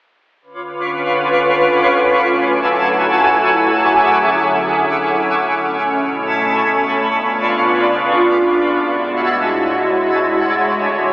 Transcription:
0, 0, Header, 1, 3, 480
1, 0, Start_track
1, 0, Key_signature, 3, "minor"
1, 0, Tempo, 500000
1, 10683, End_track
2, 0, Start_track
2, 0, Title_t, "Synth texture"
2, 0, Program_c, 0, 99
2, 400, Note_on_c, 0, 83, 73
2, 400, Note_on_c, 0, 86, 90
2, 401, Note_on_c, 0, 65, 80
2, 401, Note_on_c, 0, 73, 71
2, 1963, Note_off_c, 0, 73, 0
2, 1963, Note_off_c, 0, 83, 0
2, 1963, Note_off_c, 0, 86, 0
2, 1964, Note_off_c, 0, 65, 0
2, 1978, Note_on_c, 0, 80, 69
2, 1978, Note_on_c, 0, 88, 89
2, 1979, Note_on_c, 0, 66, 79
2, 1980, Note_on_c, 0, 69, 74
2, 3541, Note_off_c, 0, 80, 0
2, 3541, Note_off_c, 0, 88, 0
2, 3542, Note_off_c, 0, 66, 0
2, 3542, Note_off_c, 0, 69, 0
2, 3558, Note_on_c, 0, 76, 77
2, 3558, Note_on_c, 0, 86, 92
2, 3559, Note_on_c, 0, 68, 78
2, 3559, Note_on_c, 0, 78, 72
2, 3559, Note_on_c, 0, 85, 73
2, 5120, Note_off_c, 0, 76, 0
2, 5120, Note_off_c, 0, 78, 0
2, 5120, Note_off_c, 0, 86, 0
2, 5121, Note_off_c, 0, 68, 0
2, 5121, Note_off_c, 0, 85, 0
2, 5135, Note_on_c, 0, 69, 81
2, 5136, Note_on_c, 0, 80, 72
2, 5136, Note_on_c, 0, 83, 72
2, 5137, Note_on_c, 0, 85, 88
2, 6698, Note_off_c, 0, 69, 0
2, 6698, Note_off_c, 0, 80, 0
2, 6715, Note_on_c, 0, 65, 80
2, 6715, Note_on_c, 0, 74, 73
2, 8260, Note_off_c, 0, 83, 0
2, 8261, Note_off_c, 0, 85, 0
2, 8277, Note_off_c, 0, 65, 0
2, 8277, Note_off_c, 0, 74, 0
2, 8294, Note_on_c, 0, 66, 83
2, 8294, Note_on_c, 0, 76, 74
2, 8295, Note_on_c, 0, 80, 73
2, 8295, Note_on_c, 0, 81, 90
2, 9855, Note_off_c, 0, 66, 0
2, 9855, Note_off_c, 0, 76, 0
2, 9856, Note_off_c, 0, 81, 0
2, 9872, Note_on_c, 0, 66, 77
2, 9873, Note_on_c, 0, 62, 81
2, 9873, Note_on_c, 0, 73, 74
2, 9873, Note_on_c, 0, 76, 71
2, 10683, Note_off_c, 0, 62, 0
2, 10683, Note_off_c, 0, 66, 0
2, 10683, Note_off_c, 0, 73, 0
2, 10683, Note_off_c, 0, 76, 0
2, 10683, Note_off_c, 0, 80, 0
2, 10683, End_track
3, 0, Start_track
3, 0, Title_t, "Ambient pad"
3, 0, Program_c, 1, 92
3, 401, Note_on_c, 1, 65, 74
3, 402, Note_on_c, 1, 50, 76
3, 402, Note_on_c, 1, 61, 74
3, 402, Note_on_c, 1, 71, 86
3, 1964, Note_off_c, 1, 50, 0
3, 1964, Note_off_c, 1, 61, 0
3, 1964, Note_off_c, 1, 65, 0
3, 1964, Note_off_c, 1, 71, 0
3, 1978, Note_on_c, 1, 57, 72
3, 1978, Note_on_c, 1, 64, 73
3, 1978, Note_on_c, 1, 80, 89
3, 1979, Note_on_c, 1, 54, 80
3, 3541, Note_off_c, 1, 57, 0
3, 3557, Note_on_c, 1, 50, 75
3, 3557, Note_on_c, 1, 61, 71
3, 5104, Note_off_c, 1, 54, 0
3, 5104, Note_off_c, 1, 64, 0
3, 5120, Note_off_c, 1, 50, 0
3, 5135, Note_on_c, 1, 47, 80
3, 5135, Note_on_c, 1, 57, 72
3, 6675, Note_off_c, 1, 80, 0
3, 6682, Note_off_c, 1, 61, 0
3, 6698, Note_off_c, 1, 47, 0
3, 6698, Note_off_c, 1, 57, 0
3, 6712, Note_on_c, 1, 49, 77
3, 6713, Note_on_c, 1, 65, 91
3, 6714, Note_on_c, 1, 59, 71
3, 6714, Note_on_c, 1, 62, 72
3, 8275, Note_off_c, 1, 49, 0
3, 8276, Note_off_c, 1, 59, 0
3, 8276, Note_off_c, 1, 62, 0
3, 8276, Note_off_c, 1, 65, 0
3, 8292, Note_on_c, 1, 66, 84
3, 8293, Note_on_c, 1, 45, 81
3, 8293, Note_on_c, 1, 56, 72
3, 8293, Note_on_c, 1, 64, 73
3, 9855, Note_off_c, 1, 45, 0
3, 9855, Note_off_c, 1, 64, 0
3, 9869, Note_on_c, 1, 50, 79
3, 9869, Note_on_c, 1, 73, 71
3, 9870, Note_on_c, 1, 64, 74
3, 10683, Note_off_c, 1, 50, 0
3, 10683, Note_off_c, 1, 56, 0
3, 10683, Note_off_c, 1, 64, 0
3, 10683, Note_off_c, 1, 66, 0
3, 10683, Note_off_c, 1, 73, 0
3, 10683, End_track
0, 0, End_of_file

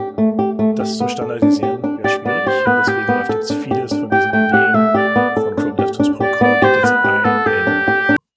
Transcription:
0, 0, Header, 1, 3, 480
1, 0, Start_track
1, 0, Tempo, 416378
1, 1644, Time_signature, 5, 2, 24, 8
1, 9413, End_track
2, 0, Start_track
2, 0, Title_t, "Oboe"
2, 0, Program_c, 0, 68
2, 2360, Note_on_c, 0, 74, 84
2, 2468, Note_off_c, 0, 74, 0
2, 2616, Note_on_c, 0, 74, 79
2, 2847, Note_on_c, 0, 72, 76
2, 2865, Note_off_c, 0, 74, 0
2, 3068, Note_on_c, 0, 71, 84
2, 3086, Note_off_c, 0, 72, 0
2, 3320, Note_on_c, 0, 67, 73
2, 3337, Note_off_c, 0, 71, 0
2, 3800, Note_off_c, 0, 67, 0
2, 4745, Note_on_c, 0, 79, 94
2, 4971, Note_off_c, 0, 79, 0
2, 4977, Note_on_c, 0, 79, 88
2, 5211, Note_off_c, 0, 79, 0
2, 5217, Note_on_c, 0, 78, 87
2, 5470, Note_on_c, 0, 76, 85
2, 5487, Note_off_c, 0, 78, 0
2, 5715, Note_off_c, 0, 76, 0
2, 5726, Note_on_c, 0, 74, 82
2, 6170, Note_off_c, 0, 74, 0
2, 7178, Note_on_c, 0, 74, 79
2, 7393, Note_off_c, 0, 74, 0
2, 7412, Note_on_c, 0, 74, 101
2, 7649, Note_on_c, 0, 72, 89
2, 7667, Note_off_c, 0, 74, 0
2, 7885, Note_on_c, 0, 71, 92
2, 7902, Note_off_c, 0, 72, 0
2, 8354, Note_on_c, 0, 69, 79
2, 8371, Note_off_c, 0, 71, 0
2, 8599, Note_on_c, 0, 67, 91
2, 8617, Note_off_c, 0, 69, 0
2, 9413, Note_off_c, 0, 67, 0
2, 9413, End_track
3, 0, Start_track
3, 0, Title_t, "Nylon-string guitar"
3, 0, Program_c, 1, 24
3, 207, Note_on_c, 1, 57, 59
3, 329, Note_off_c, 1, 57, 0
3, 446, Note_on_c, 1, 67, 63
3, 569, Note_off_c, 1, 67, 0
3, 680, Note_on_c, 1, 57, 65
3, 804, Note_off_c, 1, 57, 0
3, 924, Note_on_c, 1, 67, 55
3, 1047, Note_off_c, 1, 67, 0
3, 1158, Note_on_c, 1, 59, 65
3, 1282, Note_off_c, 1, 59, 0
3, 1400, Note_on_c, 1, 69, 52
3, 1524, Note_off_c, 1, 69, 0
3, 1640, Note_on_c, 1, 62, 77
3, 1763, Note_off_c, 1, 62, 0
3, 1876, Note_on_c, 1, 67, 66
3, 2001, Note_off_c, 1, 67, 0
3, 2117, Note_on_c, 1, 62, 60
3, 2242, Note_off_c, 1, 62, 0
3, 2355, Note_on_c, 1, 67, 63
3, 2480, Note_off_c, 1, 67, 0
3, 2599, Note_on_c, 1, 59, 64
3, 2723, Note_off_c, 1, 59, 0
3, 2842, Note_on_c, 1, 67, 65
3, 2965, Note_off_c, 1, 67, 0
3, 3076, Note_on_c, 1, 59, 63
3, 3200, Note_off_c, 1, 59, 0
3, 3311, Note_on_c, 1, 67, 59
3, 3436, Note_off_c, 1, 67, 0
3, 3558, Note_on_c, 1, 59, 69
3, 3681, Note_off_c, 1, 59, 0
3, 3796, Note_on_c, 1, 69, 66
3, 3920, Note_off_c, 1, 69, 0
3, 4033, Note_on_c, 1, 62, 76
3, 4158, Note_off_c, 1, 62, 0
3, 4277, Note_on_c, 1, 67, 66
3, 4401, Note_off_c, 1, 67, 0
3, 4510, Note_on_c, 1, 62, 63
3, 4636, Note_off_c, 1, 62, 0
3, 4751, Note_on_c, 1, 67, 67
3, 4876, Note_off_c, 1, 67, 0
3, 4993, Note_on_c, 1, 57, 64
3, 5118, Note_off_c, 1, 57, 0
3, 5229, Note_on_c, 1, 67, 63
3, 5354, Note_off_c, 1, 67, 0
3, 5466, Note_on_c, 1, 57, 68
3, 5593, Note_off_c, 1, 57, 0
3, 5700, Note_on_c, 1, 67, 62
3, 5828, Note_off_c, 1, 67, 0
3, 5945, Note_on_c, 1, 59, 70
3, 6072, Note_off_c, 1, 59, 0
3, 6186, Note_on_c, 1, 69, 72
3, 6312, Note_off_c, 1, 69, 0
3, 6428, Note_on_c, 1, 62, 82
3, 6554, Note_off_c, 1, 62, 0
3, 6671, Note_on_c, 1, 67, 71
3, 6796, Note_off_c, 1, 67, 0
3, 6911, Note_on_c, 1, 62, 66
3, 7037, Note_off_c, 1, 62, 0
3, 7153, Note_on_c, 1, 67, 68
3, 7278, Note_off_c, 1, 67, 0
3, 7389, Note_on_c, 1, 59, 76
3, 7516, Note_off_c, 1, 59, 0
3, 7633, Note_on_c, 1, 67, 77
3, 7758, Note_off_c, 1, 67, 0
3, 7881, Note_on_c, 1, 59, 74
3, 8004, Note_off_c, 1, 59, 0
3, 8119, Note_on_c, 1, 67, 65
3, 8243, Note_off_c, 1, 67, 0
3, 8358, Note_on_c, 1, 59, 75
3, 8483, Note_off_c, 1, 59, 0
3, 8602, Note_on_c, 1, 69, 58
3, 8726, Note_off_c, 1, 69, 0
3, 8841, Note_on_c, 1, 62, 87
3, 8965, Note_off_c, 1, 62, 0
3, 9081, Note_on_c, 1, 67, 71
3, 9205, Note_off_c, 1, 67, 0
3, 9326, Note_on_c, 1, 62, 73
3, 9413, Note_off_c, 1, 62, 0
3, 9413, End_track
0, 0, End_of_file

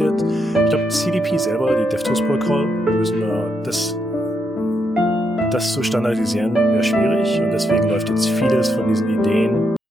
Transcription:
0, 0, Header, 1, 2, 480
1, 0, Start_track
1, 0, Key_signature, 0, "minor"
1, 0, Tempo, 751880
1, 349, Time_signature, 3, 2, 24, 8
1, 1315, Tempo, 820793
1, 3715, Tempo, 761421
1, 4675, Tempo, 738007
1, 6027, End_track
2, 0, Start_track
2, 0, Title_t, "Grand piano"
2, 0, Program_c, 0, 0
2, 0, Control_c, 0, 64, 127
2, 0, Note_on_c, 0, 45, 45
2, 0, Note_on_c, 0, 55, 45
2, 0, Note_on_c, 0, 57, 40
2, 0, Note_on_c, 0, 59, 33
2, 0, Note_on_c, 0, 67, 58
2, 0, Note_on_c, 0, 69, 61
2, 102, Note_off_c, 0, 67, 0
2, 121, Note_on_c, 0, 52, 42
2, 255, Note_off_c, 0, 55, 0
2, 316, Note_off_c, 0, 45, 0
2, 352, Note_on_c, 0, 74, 71
2, 353, Note_off_c, 0, 52, 0
2, 353, Note_on_c, 0, 45, 45
2, 359, Control_c, 0, 64, 0
2, 363, Note_off_c, 0, 57, 0
2, 363, Note_off_c, 0, 69, 0
2, 365, Note_off_c, 0, 59, 0
2, 469, Control_c, 0, 64, 127
2, 594, Note_on_c, 0, 62, 39
2, 831, Note_on_c, 0, 64, 30
2, 976, Note_off_c, 0, 62, 0
2, 1067, Note_on_c, 0, 72, 62
2, 1071, Note_off_c, 0, 64, 0
2, 1071, Note_off_c, 0, 74, 0
2, 1074, Note_on_c, 0, 62, 37
2, 1307, Note_on_c, 0, 71, 65
2, 1313, Note_off_c, 0, 72, 0
2, 1315, Note_on_c, 0, 57, 40
2, 1454, Note_off_c, 0, 62, 0
2, 1551, Note_on_c, 0, 53, 33
2, 1691, Note_off_c, 0, 57, 0
2, 1767, Note_off_c, 0, 45, 0
2, 1785, Note_off_c, 0, 71, 0
2, 1787, Note_on_c, 0, 69, 55
2, 1797, Note_on_c, 0, 45, 40
2, 1798, Control_c, 0, 64, 0
2, 1923, Control_c, 0, 64, 127
2, 1938, Note_off_c, 0, 53, 0
2, 2042, Note_on_c, 0, 62, 32
2, 2290, Note_on_c, 0, 64, 30
2, 2425, Note_off_c, 0, 62, 0
2, 2524, Note_off_c, 0, 64, 0
2, 2526, Note_on_c, 0, 62, 36
2, 2779, Note_on_c, 0, 57, 35
2, 2912, Note_off_c, 0, 62, 0
2, 3005, Note_off_c, 0, 69, 0
2, 3013, Note_on_c, 0, 77, 65
2, 3020, Note_on_c, 0, 53, 33
2, 3161, Note_off_c, 0, 57, 0
2, 3227, Note_off_c, 0, 45, 0
2, 3250, Note_off_c, 0, 77, 0
2, 3254, Note_off_c, 0, 53, 0
2, 3257, Control_c, 0, 64, 0
2, 3257, Note_on_c, 0, 76, 59
2, 3270, Note_on_c, 0, 45, 41
2, 3370, Control_c, 0, 64, 127
2, 3490, Note_on_c, 0, 57, 34
2, 3721, Note_on_c, 0, 59, 31
2, 3865, Note_off_c, 0, 57, 0
2, 3961, Note_on_c, 0, 74, 68
2, 3962, Note_off_c, 0, 59, 0
2, 3964, Note_off_c, 0, 76, 0
2, 3970, Note_on_c, 0, 57, 35
2, 4197, Note_on_c, 0, 76, 71
2, 4201, Note_off_c, 0, 74, 0
2, 4209, Note_on_c, 0, 55, 39
2, 4349, Note_off_c, 0, 57, 0
2, 4448, Note_on_c, 0, 52, 37
2, 4584, Note_off_c, 0, 55, 0
2, 4661, Note_off_c, 0, 45, 0
2, 4672, Note_off_c, 0, 76, 0
2, 4679, Note_on_c, 0, 74, 64
2, 4683, Note_on_c, 0, 45, 44
2, 4685, Control_c, 0, 64, 0
2, 4786, Control_c, 0, 64, 127
2, 4823, Note_off_c, 0, 52, 0
2, 4930, Note_on_c, 0, 57, 40
2, 5149, Note_on_c, 0, 72, 67
2, 5158, Note_off_c, 0, 74, 0
2, 5165, Note_on_c, 0, 59, 34
2, 5305, Note_off_c, 0, 57, 0
2, 5398, Note_off_c, 0, 59, 0
2, 5403, Note_on_c, 0, 57, 42
2, 5644, Note_on_c, 0, 55, 45
2, 5781, Note_off_c, 0, 57, 0
2, 5869, Note_off_c, 0, 72, 0
2, 5878, Note_on_c, 0, 52, 46
2, 6023, Note_off_c, 0, 55, 0
2, 6027, Note_off_c, 0, 45, 0
2, 6027, Note_off_c, 0, 52, 0
2, 6027, End_track
0, 0, End_of_file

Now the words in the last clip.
Ich glaube, CDP selber, die DevTools Protocol, müssen wir das, das zu standardisieren, wäre schwierig. Und deswegen läuft jetzt vieles von diesen Ideen